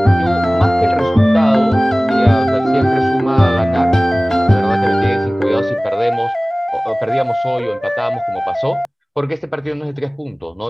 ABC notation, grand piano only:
X:1
M:6/8
L:1/8
Q:3/8=108
K:Gdor
V:1 name="Grand piano"
F,,2 [CFA] [CFA]2 [CFA] | A,,2 [CGA] [CGA]2 [CGA] | C,2 [CEG] [CEG]2 [CEG] | F,,2 [CFA] [CFA]2 [CFA] |
G,,2 [DGB] [DGB]2 [DGB] | z6 | z6 | z6 |]